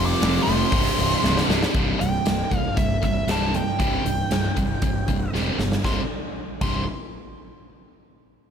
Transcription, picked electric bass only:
0.00 0.12 F1 medium
0.22 0.38 F1 loud
0.47 0.63 F1 medium
0.73 0.88 C1 medium
0.99 1.14 C1 medium
1.24 1.39 C1 medium
1.49 1.65 C1 medium
1.75 1.91 C1 medium
2.01 2.17 C1 medium
2.27 2.43 C1 medium
2.51 2.67 C1 medium
2.77 2.93 C1 medium
3.03 3.19 C1 medium
3.27 3.60 C1 medium
3.80 3.96 C1 medium
4.05 4.21 C1 medium
4.31 4.47 C1 medium
4.57 4.73 C1 medium
4.82 4.98 C1 medium
5.08 5.24 C1 medium
5.33 5.49 E1 medium
5.59 5.75 G1 medium
5.85 5.99 C1 medium
6.61 6.85 C1 medium

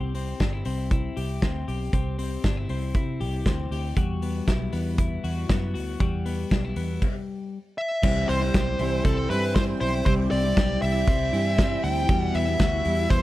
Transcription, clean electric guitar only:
0.00 1.35 G3 medium
0.00 0.14 C4 medium
0.00 0.40 E4 medium
0.00 1.16 G4 medium
0.15 0.64 C4 medium
0.41 0.53 D4 medium
0.53 0.90 E4 soft
0.66 1.41 C4 medium
0.91 2.44 E4 medium
1.17 1.68 G4 medium
1.42 1.92 C4 medium
1.68 1.93 G4 medium
1.93 2.17 C4 medium
1.93 3.20 G4 medium
2.19 2.69 C4 medium
2.44 2.57 D4 medium
2.57 2.94 E4 soft
2.70 3.45 C4 medium
2.95 4.47 E4 medium
3.21 3.71 G4 medium
3.46 4.02 C4 medium
3.72 3.97 G4 medium
3.97 6.00 G3 medium
3.97 5.23 F#4 medium
4.23 4.72 B3 medium
4.48 4.98 E4 medium
4.73 5.48 B3 medium
4.99 6.51 E4 medium
5.24 5.73 F#4 medium
5.49 6.25 B3 medium
5.74 6.00 F#4 medium
6.00 7.57 G3 medium
6.00 7.07 F#4 medium
6.26 6.75 B3 medium
6.51 6.65 D4 medium
6.65 7.07 E4 soft
6.77 7.07 B3 medium
8.04 10.06 G3 medium
8.29 9.04 C4 medium
8.54 10.56 G4 medium
8.79 9.29 E4 medium
9.05 9.54 C4 medium
9.30 9.80 E4 medium
9.55 10.30 C4 medium
9.81 10.82 E4 medium
10.06 12.09 G3 medium
10.32 11.07 C4 medium
10.57 12.59 G4 medium
10.82 11.33 E4 medium
11.08 11.57 C4 medium
11.33 11.83 E4 medium
11.58 12.14 C4 medium
11.83 12.62 E4 medium
12.09 13.22 G3 medium
12.34 13.09 B3 medium
12.59 13.22 F#4 medium
12.85 13.22 E4 medium
13.10 13.22 B3 medium

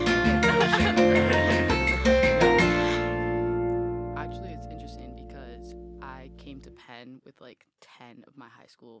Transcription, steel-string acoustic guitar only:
0.06 0.41 F3 medium
0.06 0.42 A3 medium
0.06 0.43 D4 medium
0.06 0.43 F4 medium
0.43 muted steel-string acoustic guitar stroke medium
0.78 0.96 F3 medium
0.78 0.96 A3 soft
0.78 0.96 D4 medium
0.78 0.95 F4 medium
0.96 1.14 A3 medium
0.96 1.14 D4 medium
0.96 1.14 F4 medium
1.14 1.50 C3 medium
1.14 1.49 D#3 medium
1.14 1.50 A3 medium
1.14 1.51 C4 medium
1.14 1.51 F4 medium
1.50 1.86 D#3 medium
1.50 1.87 A3 medium
1.50 1.87 C4 medium
1.50 1.87 F4 medium
1.87 muted steel-string acoustic guitar stroke medium
2.23 2.40 D#3 soft
2.23 2.41 A3 soft
2.23 2.40 C4 medium
2.23 2.39 F4 medium
2.41 2.58 D#3 medium
2.41 2.59 A3 medium
2.41 2.59 C4 medium
2.41 2.58 F4 medium
2.58 6.69 A#2 medium
2.58 6.70 F3 medium
2.58 6.71 A3 medium
2.58 6.72 D4 medium
2.58 6.73 F4 medium

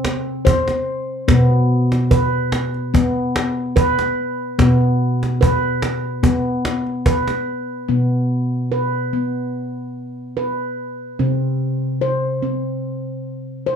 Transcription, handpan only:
0.00 1.24 C3 medium
0.00 0.45 C4 medium
0.45 1.28 C5 medium
1.28 4.55 B2 medium
1.28 2.11 B3 medium
2.11 2.94 B4 medium
2.94 3.76 B3 medium
3.76 4.59 B4 medium
4.59 7.85 B2 medium
4.59 5.41 B3 medium
5.41 6.23 B4 medium
6.23 7.06 B3 medium
7.06 7.89 B4 medium
7.88 11.15 B2 medium
7.88 8.71 B3 medium
8.72 9.13 B4 medium
9.13 9.95 B3 medium
10.37 11.19 B4 medium
11.19 13.76 C3 medium
11.19 12.02 C4 medium
12.01 12.43 C5 medium
12.43 13.25 C4 medium
13.67 13.76 C5 medium

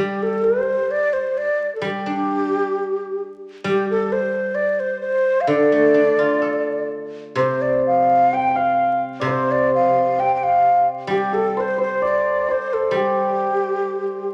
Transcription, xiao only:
0.00 0.24 G4 medium
0.23 0.46 A4 medium
0.44 0.93 C5 medium
0.91 1.15 D5 medium
1.13 1.39 C5 medium
1.38 1.75 D5 medium
1.75 1.86 A4 soft
1.84 3.22 G4 medium
3.69 3.89 G4 medium
3.91 4.14 A4 medium
4.12 4.56 C5 medium
4.55 4.81 D5 medium
4.80 5.00 C5 medium
5.01 5.42 C5 medium
5.41 5.50 F5 medium
5.48 6.89 D5 medium
7.37 7.63 C5 medium
7.62 7.85 D5 medium
7.87 8.36 F5 medium
8.34 8.51 G5 medium
8.51 8.58 G5 medium
8.57 9.03 F5 medium
9.27 9.53 C5 medium
9.51 9.73 D5 medium
9.75 10.22 F5 medium
10.20 10.34 G5 medium
10.35 10.45 G5 medium
10.43 10.88 F5 medium
11.11 11.36 G4 medium
11.34 11.62 A4 medium
11.61 11.80 C5 medium
11.82 12.01 C5 medium
12.05 12.53 D5 medium
12.51 12.75 C5 medium
12.73 12.99 A4 medium
12.97 14.33 G4 medium

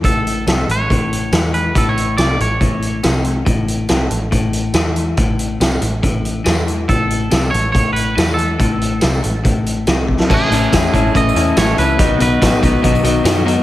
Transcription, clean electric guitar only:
0.05 0.71 A4 medium
0.71 1.52 C#5 loud
1.54 1.76 B4 medium
1.78 1.88 A4 medium
1.89 2.17 C#5 medium
2.18 2.40 D5 medium
2.41 3.22 C#5 loud
6.89 7.50 A4 medium
7.51 7.71 C#5 loud
7.72 7.92 C#5 loud
7.93 8.34 B4 medium
8.34 9.81 A4 medium
10.34 11.17 G#4 medium
11.17 11.58 D#5 loud
11.58 11.78 C#5 loud
11.79 12.21 B4 loud
12.22 13.02 B4 medium

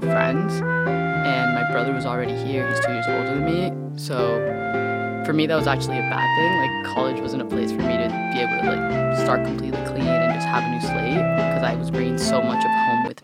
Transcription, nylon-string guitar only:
0.02 1.11 E3 medium
0.02 0.58 C4 medium
0.02 0.58 G4 medium
0.02 0.58 B4 medium
0.86 1.65 C#4 medium
0.86 1.65 F4 medium
0.86 1.65 G4 medium
1.13 2.22 D#3 medium
1.69 2.05 C#4 medium
1.69 2.05 F4 medium
1.69 2.05 G4 medium
2.24 3.32 A#2 medium
2.24 2.79 C#4 soft
2.24 2.80 F4 medium
2.24 2.80 G4 medium
3.07 3.86 C4 medium
3.07 3.87 F4 medium
3.07 3.87 G4 medium
3.34 4.43 D3 medium
4.18 4.70 C4 medium
4.18 4.70 F4 medium
4.18 4.70 G4 medium
4.46 5.54 A2 medium
4.74 5.53 C4 medium
4.74 5.53 F4 medium
4.74 5.53 G4 medium
5.58 6.66 C3 medium
5.58 6.36 A#3 medium
5.58 6.36 E4 medium
5.58 6.36 A4 medium
6.40 6.91 A#3 medium
6.40 6.91 E4 medium
6.68 7.76 G2 medium
6.96 7.47 A#3 medium
6.96 7.47 E4 medium
6.96 7.47 A4 medium
7.51 8.57 A3 medium
7.51 8.58 E4 medium
7.51 8.58 G4 medium
7.78 8.87 F3 soft
8.62 9.13 A3 medium
8.62 9.13 E4 medium
8.62 9.13 G4 medium
8.90 9.98 C3 medium
9.18 9.68 A3 medium
9.18 9.69 E4 medium
9.18 9.69 G4 medium
9.72 10.79 C4 medium
9.72 10.79 D4 medium
9.72 10.79 G#4 medium
10.00 11.08 E3 soft
10.83 11.34 C4 medium
10.83 11.34 D4 medium
10.83 11.34 G#4 medium
11.11 12.19 E3 medium
11.37 11.89 C4 medium
11.37 11.89 D4 medium
11.37 11.89 G#4 medium
11.93 13.00 C4 medium
11.93 13.00 G4 medium
11.93 13.00 B4 medium
12.22 13.08 A3 medium
13.04 13.08 D4 medium
13.04 13.08 E4 medium
13.04 13.08 A#4 medium

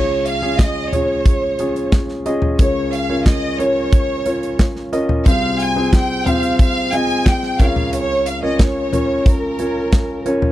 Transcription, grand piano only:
0.00 2.55 C#2 medium
0.00 2.55 C#3 medium
0.00 0.37 C#4 medium
0.00 0.37 F4 medium
0.00 0.37 G#4 medium
0.00 0.37 C#5 medium
0.42 0.87 C#4 medium
0.42 0.87 F4 medium
0.42 0.87 G#4 medium
0.42 0.87 C#5 medium
0.93 1.53 C#4 medium
0.93 1.53 F4 medium
0.93 1.53 G#4 medium
0.93 1.53 C#5 medium
1.59 2.19 C#4 medium
1.59 2.19 F4 medium
1.59 2.19 G#4 medium
1.59 2.19 C#5 medium
2.26 2.56 C#4 medium
2.26 2.56 F4 medium
2.26 2.56 G#4 medium
2.26 2.56 D#5 medium
2.59 5.22 C#2 medium
2.59 5.22 C#3 medium
2.59 3.04 C#4 medium
2.59 3.04 F4 medium
2.59 3.04 A#4 medium
2.59 3.04 C#5 medium
3.09 3.54 C#4 medium
3.09 3.54 F4 medium
3.09 3.54 A#4 medium
3.09 3.54 C#5 medium
3.59 4.19 C#4 medium
3.59 4.19 F4 medium
3.59 4.19 A#4 medium
3.59 4.19 C#5 medium
4.26 4.86 C#4 medium
4.26 4.86 F4 medium
4.26 4.86 A#4 medium
4.26 4.86 C#5 medium
4.93 5.23 C#4 medium
4.93 5.23 F4 medium
4.93 5.23 A#4 medium
4.93 5.23 D#5 medium
5.26 7.56 C2 medium
5.26 7.56 C3 medium
5.26 5.71 C4 medium
5.26 5.71 F4 medium
5.26 5.71 G#4 medium
5.26 5.71 C5 medium
5.76 6.21 C4 medium
5.76 6.21 F4 medium
5.76 6.21 G#4 medium
5.76 6.21 C5 medium
6.26 6.86 C4 medium
6.26 6.86 F4 medium
6.26 6.86 G#4 medium
6.26 6.86 C5 medium
6.93 7.53 C4 medium
6.93 7.53 F4 medium
6.93 7.53 G#4 medium
6.93 7.53 D#5 medium
7.59 10.22 C#2 medium
7.59 10.22 C#3 medium
7.59 8.34 C#4 medium
7.59 8.34 F4 medium
7.59 8.34 A#4 medium
7.59 8.34 C#5 medium
8.43 8.87 C#4 medium
8.43 8.87 F4 medium
8.43 8.88 A#4 medium
8.43 8.88 C#5 medium
8.92 9.52 C#4 medium
8.92 9.52 F4 medium
8.92 9.52 A#4 medium
8.92 9.52 C#5 medium
9.59 10.19 C#4 medium
9.59 10.19 F4 medium
9.59 10.19 A#4 medium
9.59 10.19 C#5 medium
10.26 10.52 C#4 medium
10.26 10.52 F4 medium
10.26 10.52 A#4 medium
10.26 10.52 C#5 medium

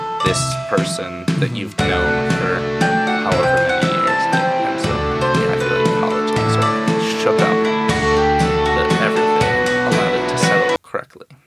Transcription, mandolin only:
0.00 0.17 A4 medium
0.20 0.27 D5 medium
0.28 1.25 E5 loud
1.80 2.81 F#5 medium
2.82 3.07 G5 loud
3.07 3.31 F#5 loud
3.32 3.43 E5 loud
3.43 3.69 G5 medium
3.69 3.81 F#5 medium
3.82 4.07 E5 loud
4.07 4.32 A5 loud
4.33 4.69 G5 loud
4.84 5.20 D5 loud
5.21 5.60 C5 medium
5.60 6.10 B4 loud
6.10 6.35 A4 medium
6.37 6.63 E5 medium
6.62 7.60 D5 medium
7.39 7.64 F#4 medium
7.65 7.88 E4 medium
7.90 8.16 F#4 medium
8.17 8.42 G4 medium
8.41 8.67 A4 medium
8.66 8.89 F#4 medium
8.90 9.14 F#4 loud
9.16 9.40 A4 loud
9.42 9.65 F#4 loud
9.67 9.92 F#4 medium
9.93 10.43 E4 medium
10.43 10.69 F#4 loud
10.69 10.76 E4 medium

